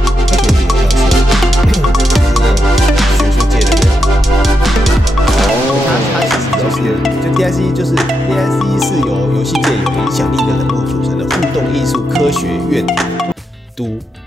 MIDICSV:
0, 0, Header, 1, 8, 480
1, 0, Start_track
1, 0, Key_signature, 0, "major"
1, 0, Tempo, 416667
1, 561, Time_signature, 4, 2, 24, 8
1, 15345, End_track
2, 0, Start_track
2, 0, Title_t, "Synth pluck"
2, 0, Program_c, 0, 84
2, 442, Note_on_c, 0, 67, 83
2, 442, Note_on_c, 0, 79, 102
2, 625, Note_off_c, 0, 67, 0
2, 625, Note_off_c, 0, 79, 0
2, 1641, Note_on_c, 0, 65, 84
2, 1641, Note_on_c, 0, 77, 101
2, 1825, Note_off_c, 0, 65, 0
2, 1825, Note_off_c, 0, 77, 0
2, 2481, Note_on_c, 0, 62, 78
2, 2482, Note_on_c, 0, 74, 98
2, 2726, Note_off_c, 0, 62, 0
2, 2726, Note_off_c, 0, 74, 0
2, 3321, Note_on_c, 0, 62, 77
2, 3322, Note_on_c, 0, 74, 100
2, 3505, Note_off_c, 0, 62, 0
2, 3505, Note_off_c, 0, 74, 0
2, 3682, Note_on_c, 0, 74, 94
2, 3683, Note_on_c, 0, 62, 82
2, 3804, Note_off_c, 0, 62, 0
2, 3804, Note_off_c, 0, 74, 0
2, 4282, Note_on_c, 0, 64, 79
2, 4283, Note_on_c, 0, 76, 100
2, 4465, Note_off_c, 0, 64, 0
2, 4465, Note_off_c, 0, 76, 0
2, 5482, Note_on_c, 0, 57, 84
2, 5482, Note_on_c, 0, 69, 103
2, 5665, Note_off_c, 0, 57, 0
2, 5665, Note_off_c, 0, 69, 0
2, 6322, Note_on_c, 0, 76, 100
2, 6566, Note_off_c, 0, 76, 0
2, 7162, Note_on_c, 0, 76, 91
2, 7345, Note_off_c, 0, 76, 0
2, 7524, Note_on_c, 0, 76, 87
2, 7645, Note_off_c, 0, 76, 0
2, 8122, Note_on_c, 0, 76, 93
2, 8305, Note_off_c, 0, 76, 0
2, 9322, Note_on_c, 0, 76, 98
2, 9505, Note_off_c, 0, 76, 0
2, 10160, Note_on_c, 0, 79, 98
2, 10405, Note_off_c, 0, 79, 0
2, 11002, Note_on_c, 0, 79, 96
2, 11185, Note_off_c, 0, 79, 0
2, 11362, Note_on_c, 0, 79, 89
2, 11484, Note_off_c, 0, 79, 0
2, 11963, Note_on_c, 0, 81, 95
2, 12146, Note_off_c, 0, 81, 0
2, 13162, Note_on_c, 0, 76, 93
2, 13345, Note_off_c, 0, 76, 0
2, 14000, Note_on_c, 0, 77, 94
2, 14245, Note_off_c, 0, 77, 0
2, 14842, Note_on_c, 0, 77, 88
2, 15025, Note_off_c, 0, 77, 0
2, 15202, Note_on_c, 0, 77, 85
2, 15324, Note_off_c, 0, 77, 0
2, 15345, End_track
3, 0, Start_track
3, 0, Title_t, "Supersaw synth"
3, 0, Program_c, 1, 81
3, 0, Note_on_c, 1, 60, 85
3, 0, Note_on_c, 1, 65, 74
3, 0, Note_on_c, 1, 67, 79
3, 0, Note_on_c, 1, 69, 74
3, 0, Note_on_c, 1, 77, 94
3, 533, Note_off_c, 1, 60, 0
3, 533, Note_off_c, 1, 65, 0
3, 533, Note_off_c, 1, 67, 0
3, 533, Note_off_c, 1, 69, 0
3, 533, Note_off_c, 1, 77, 0
3, 562, Note_on_c, 1, 60, 87
3, 562, Note_on_c, 1, 65, 77
3, 562, Note_on_c, 1, 69, 79
3, 562, Note_on_c, 1, 76, 95
3, 563, Note_on_c, 1, 67, 77
3, 1253, Note_off_c, 1, 60, 0
3, 1253, Note_off_c, 1, 65, 0
3, 1253, Note_off_c, 1, 67, 0
3, 1253, Note_off_c, 1, 69, 0
3, 1253, Note_off_c, 1, 76, 0
3, 1282, Note_on_c, 1, 60, 86
3, 1282, Note_on_c, 1, 65, 74
3, 1282, Note_on_c, 1, 67, 75
3, 1282, Note_on_c, 1, 69, 75
3, 1282, Note_on_c, 1, 77, 94
3, 2453, Note_off_c, 1, 60, 0
3, 2453, Note_off_c, 1, 65, 0
3, 2453, Note_off_c, 1, 67, 0
3, 2453, Note_off_c, 1, 69, 0
3, 2453, Note_off_c, 1, 77, 0
3, 2482, Note_on_c, 1, 62, 87
3, 2482, Note_on_c, 1, 65, 76
3, 2482, Note_on_c, 1, 67, 82
3, 2482, Note_on_c, 1, 71, 76
3, 2482, Note_on_c, 1, 77, 101
3, 3173, Note_off_c, 1, 62, 0
3, 3173, Note_off_c, 1, 65, 0
3, 3173, Note_off_c, 1, 67, 0
3, 3173, Note_off_c, 1, 71, 0
3, 3173, Note_off_c, 1, 77, 0
3, 3202, Note_on_c, 1, 62, 82
3, 3202, Note_on_c, 1, 65, 76
3, 3202, Note_on_c, 1, 67, 79
3, 3202, Note_on_c, 1, 71, 78
3, 3202, Note_on_c, 1, 79, 96
3, 4373, Note_off_c, 1, 62, 0
3, 4373, Note_off_c, 1, 65, 0
3, 4373, Note_off_c, 1, 67, 0
3, 4373, Note_off_c, 1, 71, 0
3, 4373, Note_off_c, 1, 79, 0
3, 4402, Note_on_c, 1, 62, 87
3, 4402, Note_on_c, 1, 65, 81
3, 4402, Note_on_c, 1, 67, 81
3, 4402, Note_on_c, 1, 71, 80
3, 4402, Note_on_c, 1, 77, 99
3, 5093, Note_off_c, 1, 62, 0
3, 5093, Note_off_c, 1, 65, 0
3, 5093, Note_off_c, 1, 67, 0
3, 5093, Note_off_c, 1, 71, 0
3, 5093, Note_off_c, 1, 77, 0
3, 5122, Note_on_c, 1, 62, 81
3, 5122, Note_on_c, 1, 65, 72
3, 5122, Note_on_c, 1, 67, 79
3, 5122, Note_on_c, 1, 71, 74
3, 5122, Note_on_c, 1, 79, 92
3, 5578, Note_off_c, 1, 62, 0
3, 5578, Note_off_c, 1, 65, 0
3, 5578, Note_off_c, 1, 67, 0
3, 5578, Note_off_c, 1, 71, 0
3, 5578, Note_off_c, 1, 79, 0
3, 5601, Note_on_c, 1, 65, 73
3, 5602, Note_on_c, 1, 62, 79
3, 5602, Note_on_c, 1, 67, 74
3, 5602, Note_on_c, 1, 71, 74
3, 5602, Note_on_c, 1, 76, 91
3, 6053, Note_off_c, 1, 62, 0
3, 6053, Note_off_c, 1, 65, 0
3, 6053, Note_off_c, 1, 67, 0
3, 6053, Note_off_c, 1, 71, 0
3, 6053, Note_off_c, 1, 76, 0
3, 6082, Note_on_c, 1, 62, 87
3, 6082, Note_on_c, 1, 65, 81
3, 6082, Note_on_c, 1, 67, 79
3, 6082, Note_on_c, 1, 71, 82
3, 6082, Note_on_c, 1, 79, 96
3, 6293, Note_off_c, 1, 62, 0
3, 6293, Note_off_c, 1, 65, 0
3, 6293, Note_off_c, 1, 67, 0
3, 6293, Note_off_c, 1, 71, 0
3, 6293, Note_off_c, 1, 79, 0
3, 15345, End_track
4, 0, Start_track
4, 0, Title_t, "Ambient pad"
4, 0, Program_c, 2, 92
4, 6322, Note_on_c, 2, 48, 70
4, 6322, Note_on_c, 2, 71, 81
4, 6323, Note_on_c, 2, 36, 77
4, 6323, Note_on_c, 2, 64, 71
4, 13956, Note_off_c, 2, 36, 0
4, 13956, Note_off_c, 2, 48, 0
4, 13956, Note_off_c, 2, 64, 0
4, 13956, Note_off_c, 2, 71, 0
4, 14002, Note_on_c, 2, 41, 76
4, 14002, Note_on_c, 2, 64, 70
4, 14002, Note_on_c, 2, 67, 71
4, 14002, Note_on_c, 2, 69, 85
4, 15345, Note_off_c, 2, 41, 0
4, 15345, Note_off_c, 2, 64, 0
4, 15345, Note_off_c, 2, 67, 0
4, 15345, Note_off_c, 2, 69, 0
4, 15345, End_track
5, 0, Start_track
5, 0, Title_t, "Tine electric piano"
5, 0, Program_c, 3, 4
5, 6299, Note_on_c, 3, 48, 69
5, 6310, Note_on_c, 3, 60, 62
5, 6322, Note_on_c, 3, 62, 60
5, 6334, Note_on_c, 3, 64, 58
5, 6345, Note_on_c, 3, 71, 75
5, 6561, Control_c, 3, 64, 127
5, 7602, Note_off_c, 3, 48, 0
5, 7607, Note_off_c, 3, 60, 0
5, 7613, Note_off_c, 3, 62, 0
5, 7618, Note_on_c, 3, 48, 89
5, 7619, Note_off_c, 3, 64, 0
5, 7625, Note_off_c, 3, 71, 0
5, 7630, Note_on_c, 3, 60, 89
5, 7641, Note_on_c, 3, 62, 86
5, 7652, Note_on_c, 3, 64, 87
5, 7663, Note_on_c, 3, 69, 101
5, 8201, Note_off_c, 3, 48, 0
5, 8207, Note_off_c, 3, 60, 0
5, 8212, Note_off_c, 3, 62, 0
5, 8217, Note_on_c, 3, 48, 69
5, 8218, Note_off_c, 3, 64, 0
5, 8224, Note_off_c, 3, 69, 0
5, 8229, Note_on_c, 3, 60, 58
5, 8240, Note_on_c, 3, 62, 60
5, 8251, Note_on_c, 3, 64, 61
5, 8263, Note_on_c, 3, 71, 72
5, 9521, Note_off_c, 3, 48, 0
5, 9526, Note_off_c, 3, 60, 0
5, 9532, Note_off_c, 3, 62, 0
5, 9537, Note_on_c, 3, 48, 92
5, 9538, Note_off_c, 3, 64, 0
5, 9544, Note_off_c, 3, 71, 0
5, 9549, Note_on_c, 3, 60, 83
5, 9561, Note_on_c, 3, 62, 86
5, 9572, Note_on_c, 3, 64, 86
5, 9584, Note_on_c, 3, 69, 105
5, 10121, Note_off_c, 3, 48, 0
5, 10126, Note_off_c, 3, 60, 0
5, 10132, Note_off_c, 3, 62, 0
5, 10138, Note_off_c, 3, 64, 0
5, 10138, Note_on_c, 3, 48, 67
5, 10144, Note_off_c, 3, 69, 0
5, 10149, Note_on_c, 3, 60, 62
5, 10160, Note_on_c, 3, 62, 64
5, 10172, Note_on_c, 3, 64, 63
5, 10184, Note_on_c, 3, 71, 73
5, 11441, Note_off_c, 3, 48, 0
5, 11447, Note_off_c, 3, 60, 0
5, 11452, Note_off_c, 3, 62, 0
5, 11458, Note_off_c, 3, 64, 0
5, 11458, Note_on_c, 3, 48, 94
5, 11464, Note_off_c, 3, 71, 0
5, 11469, Note_on_c, 3, 60, 89
5, 11481, Note_on_c, 3, 62, 87
5, 11492, Note_on_c, 3, 64, 91
5, 11504, Note_on_c, 3, 69, 108
5, 12041, Note_off_c, 3, 48, 0
5, 12047, Note_off_c, 3, 60, 0
5, 12052, Note_off_c, 3, 62, 0
5, 12058, Note_off_c, 3, 64, 0
5, 12058, Note_on_c, 3, 48, 67
5, 12064, Note_off_c, 3, 69, 0
5, 12070, Note_on_c, 3, 60, 62
5, 12081, Note_on_c, 3, 62, 61
5, 12093, Note_on_c, 3, 64, 63
5, 12105, Note_on_c, 3, 71, 72
5, 13361, Note_off_c, 3, 48, 0
5, 13367, Note_off_c, 3, 60, 0
5, 13373, Note_off_c, 3, 62, 0
5, 13379, Note_off_c, 3, 64, 0
5, 13379, Note_on_c, 3, 48, 75
5, 13384, Note_off_c, 3, 71, 0
5, 13390, Note_on_c, 3, 60, 70
5, 13401, Note_on_c, 3, 62, 69
5, 13413, Note_on_c, 3, 64, 69
5, 13425, Note_on_c, 3, 71, 85
5, 13961, Note_off_c, 3, 48, 0
5, 13967, Note_off_c, 3, 60, 0
5, 13973, Note_off_c, 3, 62, 0
5, 13978, Note_off_c, 3, 64, 0
5, 13980, Note_on_c, 3, 53, 71
5, 13984, Note_off_c, 3, 71, 0
5, 13991, Note_on_c, 3, 60, 60
5, 14002, Note_on_c, 3, 64, 62
5, 14014, Note_on_c, 3, 67, 62
5, 14017, Control_c, 3, 64, 0
5, 14025, Note_on_c, 3, 69, 75
5, 14231, Control_c, 3, 64, 127
5, 15282, Note_off_c, 3, 53, 0
5, 15288, Note_off_c, 3, 60, 0
5, 15293, Note_off_c, 3, 64, 0
5, 15298, Note_on_c, 3, 53, 97
5, 15299, Note_off_c, 3, 67, 0
5, 15305, Note_off_c, 3, 69, 0
5, 15310, Note_on_c, 3, 60, 85
5, 15345, Note_off_c, 3, 53, 0
5, 15345, Note_off_c, 3, 60, 0
5, 15345, End_track
6, 0, Start_track
6, 0, Title_t, "808-style bass"
6, 0, Program_c, 4, 38
6, 0, Note_on_c, 4, 29, 96
6, 538, Note_off_c, 4, 29, 0
6, 562, Note_on_c, 4, 29, 98
6, 1258, Note_off_c, 4, 29, 0
6, 1281, Note_on_c, 4, 29, 98
6, 2458, Note_off_c, 4, 29, 0
6, 2482, Note_on_c, 4, 31, 105
6, 3178, Note_off_c, 4, 31, 0
6, 3201, Note_on_c, 4, 31, 98
6, 4377, Note_off_c, 4, 31, 0
6, 4402, Note_on_c, 4, 31, 104
6, 5098, Note_off_c, 4, 31, 0
6, 5121, Note_on_c, 4, 31, 96
6, 5577, Note_off_c, 4, 31, 0
6, 5601, Note_on_c, 4, 31, 107
6, 6057, Note_off_c, 4, 31, 0
6, 6081, Note_on_c, 4, 31, 101
6, 6298, Note_off_c, 4, 31, 0
6, 15345, End_track
7, 0, Start_track
7, 0, Title_t, "Downlifter"
7, 0, Program_c, 5, 103
7, 6322, Note_on_c, 5, 60, 68
7, 10162, Note_off_c, 5, 60, 0
7, 15345, End_track
8, 0, Start_track
8, 0, Title_t, "Drums"
8, 83, Note_on_c, 9, 42, 80
8, 83, Note_on_c, 9, 76, 82
8, 198, Note_off_c, 9, 42, 0
8, 198, Note_off_c, 9, 76, 0
8, 323, Note_on_c, 9, 42, 45
8, 383, Note_off_c, 9, 42, 0
8, 383, Note_on_c, 9, 42, 61
8, 444, Note_off_c, 9, 42, 0
8, 444, Note_on_c, 9, 42, 50
8, 504, Note_off_c, 9, 42, 0
8, 504, Note_on_c, 9, 42, 63
8, 562, Note_on_c, 9, 36, 118
8, 563, Note_off_c, 9, 42, 0
8, 563, Note_on_c, 9, 42, 81
8, 677, Note_off_c, 9, 36, 0
8, 679, Note_off_c, 9, 42, 0
8, 804, Note_on_c, 9, 42, 62
8, 804, Note_on_c, 9, 76, 78
8, 919, Note_off_c, 9, 42, 0
8, 919, Note_off_c, 9, 76, 0
8, 1043, Note_on_c, 9, 42, 82
8, 1159, Note_off_c, 9, 42, 0
8, 1283, Note_on_c, 9, 42, 67
8, 1398, Note_off_c, 9, 42, 0
8, 1522, Note_on_c, 9, 38, 108
8, 1522, Note_on_c, 9, 42, 74
8, 1638, Note_off_c, 9, 38, 0
8, 1638, Note_off_c, 9, 42, 0
8, 1762, Note_on_c, 9, 42, 65
8, 1877, Note_off_c, 9, 42, 0
8, 1882, Note_on_c, 9, 36, 59
8, 1998, Note_off_c, 9, 36, 0
8, 2003, Note_on_c, 9, 42, 81
8, 2118, Note_off_c, 9, 42, 0
8, 2123, Note_on_c, 9, 76, 64
8, 2238, Note_off_c, 9, 76, 0
8, 2242, Note_on_c, 9, 42, 46
8, 2242, Note_on_c, 9, 76, 80
8, 2302, Note_off_c, 9, 42, 0
8, 2302, Note_on_c, 9, 42, 61
8, 2357, Note_off_c, 9, 76, 0
8, 2362, Note_off_c, 9, 42, 0
8, 2362, Note_on_c, 9, 42, 48
8, 2422, Note_off_c, 9, 42, 0
8, 2422, Note_on_c, 9, 42, 66
8, 2481, Note_off_c, 9, 42, 0
8, 2481, Note_on_c, 9, 42, 80
8, 2482, Note_on_c, 9, 36, 112
8, 2597, Note_off_c, 9, 36, 0
8, 2597, Note_off_c, 9, 42, 0
8, 2721, Note_on_c, 9, 42, 69
8, 2721, Note_on_c, 9, 76, 79
8, 2836, Note_off_c, 9, 42, 0
8, 2836, Note_off_c, 9, 76, 0
8, 2962, Note_on_c, 9, 42, 83
8, 3077, Note_off_c, 9, 42, 0
8, 3201, Note_on_c, 9, 42, 70
8, 3316, Note_off_c, 9, 42, 0
8, 3442, Note_on_c, 9, 38, 110
8, 3442, Note_on_c, 9, 42, 79
8, 3557, Note_off_c, 9, 38, 0
8, 3557, Note_off_c, 9, 42, 0
8, 3682, Note_on_c, 9, 42, 70
8, 3682, Note_on_c, 9, 76, 83
8, 3797, Note_off_c, 9, 42, 0
8, 3797, Note_off_c, 9, 76, 0
8, 3921, Note_on_c, 9, 42, 87
8, 3921, Note_on_c, 9, 76, 82
8, 4037, Note_off_c, 9, 42, 0
8, 4037, Note_off_c, 9, 76, 0
8, 4162, Note_on_c, 9, 42, 51
8, 4222, Note_off_c, 9, 42, 0
8, 4222, Note_on_c, 9, 42, 64
8, 4282, Note_off_c, 9, 42, 0
8, 4282, Note_on_c, 9, 42, 52
8, 4342, Note_off_c, 9, 42, 0
8, 4342, Note_on_c, 9, 42, 68
8, 4401, Note_off_c, 9, 42, 0
8, 4401, Note_on_c, 9, 42, 84
8, 4402, Note_on_c, 9, 36, 114
8, 4517, Note_off_c, 9, 36, 0
8, 4517, Note_off_c, 9, 42, 0
8, 4641, Note_on_c, 9, 42, 66
8, 4641, Note_on_c, 9, 76, 74
8, 4756, Note_off_c, 9, 42, 0
8, 4756, Note_off_c, 9, 76, 0
8, 4882, Note_on_c, 9, 42, 82
8, 4997, Note_off_c, 9, 42, 0
8, 5122, Note_on_c, 9, 42, 72
8, 5237, Note_off_c, 9, 42, 0
8, 5362, Note_on_c, 9, 38, 114
8, 5362, Note_on_c, 9, 42, 81
8, 5478, Note_off_c, 9, 38, 0
8, 5478, Note_off_c, 9, 42, 0
8, 5602, Note_on_c, 9, 42, 71
8, 5717, Note_off_c, 9, 42, 0
8, 5722, Note_on_c, 9, 36, 57
8, 5838, Note_off_c, 9, 36, 0
8, 5842, Note_on_c, 9, 42, 85
8, 5957, Note_off_c, 9, 42, 0
8, 5962, Note_on_c, 9, 76, 62
8, 6077, Note_off_c, 9, 76, 0
8, 6081, Note_on_c, 9, 38, 62
8, 6081, Note_on_c, 9, 42, 50
8, 6081, Note_on_c, 9, 76, 80
8, 6142, Note_off_c, 9, 42, 0
8, 6142, Note_on_c, 9, 42, 64
8, 6196, Note_off_c, 9, 38, 0
8, 6196, Note_off_c, 9, 76, 0
8, 6203, Note_off_c, 9, 42, 0
8, 6203, Note_on_c, 9, 38, 79
8, 6203, Note_on_c, 9, 42, 55
8, 6262, Note_off_c, 9, 42, 0
8, 6262, Note_on_c, 9, 42, 73
8, 6318, Note_off_c, 9, 38, 0
8, 6377, Note_off_c, 9, 42, 0
8, 6563, Note_on_c, 9, 76, 69
8, 6678, Note_off_c, 9, 76, 0
8, 7282, Note_on_c, 9, 39, 89
8, 7397, Note_off_c, 9, 39, 0
8, 7522, Note_on_c, 9, 76, 70
8, 7637, Note_off_c, 9, 76, 0
8, 7762, Note_on_c, 9, 76, 70
8, 7878, Note_off_c, 9, 76, 0
8, 8482, Note_on_c, 9, 76, 68
8, 8597, Note_off_c, 9, 76, 0
8, 9201, Note_on_c, 9, 39, 84
8, 9316, Note_off_c, 9, 39, 0
8, 9921, Note_on_c, 9, 76, 70
8, 10036, Note_off_c, 9, 76, 0
8, 10401, Note_on_c, 9, 76, 73
8, 10516, Note_off_c, 9, 76, 0
8, 11121, Note_on_c, 9, 39, 87
8, 11236, Note_off_c, 9, 39, 0
8, 11361, Note_on_c, 9, 76, 75
8, 11476, Note_off_c, 9, 76, 0
8, 11601, Note_on_c, 9, 76, 76
8, 11716, Note_off_c, 9, 76, 0
8, 12320, Note_on_c, 9, 76, 72
8, 12435, Note_off_c, 9, 76, 0
8, 13041, Note_on_c, 9, 39, 83
8, 13156, Note_off_c, 9, 39, 0
8, 13761, Note_on_c, 9, 76, 76
8, 13877, Note_off_c, 9, 76, 0
8, 14242, Note_on_c, 9, 76, 76
8, 14357, Note_off_c, 9, 76, 0
8, 14961, Note_on_c, 9, 39, 82
8, 15077, Note_off_c, 9, 39, 0
8, 15202, Note_on_c, 9, 76, 79
8, 15317, Note_off_c, 9, 76, 0
8, 15345, End_track
0, 0, End_of_file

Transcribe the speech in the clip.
它有点像是，就是那种学术界的那种奖项。哦，就它它其实就是，就 DICE 就是 DICE 是由游戏界有影响力的人物组成的互动艺术科学院 都。